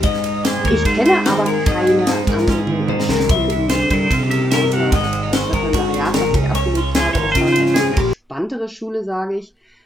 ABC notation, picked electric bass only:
X:1
M:4/4
L:1/8
Q:1/4=148
K:Ab
V:1 name="Picked electric bass" clef=bass
A,,3 E,, A,,4 | A,,3 A,, A,,3 D,, | C,,3 G,, C,4 | A,,,3 A,,, A,,,3 D,, |
D,,3 A,,, D,3 B,,, |]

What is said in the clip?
Ich kenne aber keine andere Schule in dem Sinn, außer das Referendariat, was ich abgelegt habe. Das war eine etwas entspanntere Schule, sage ich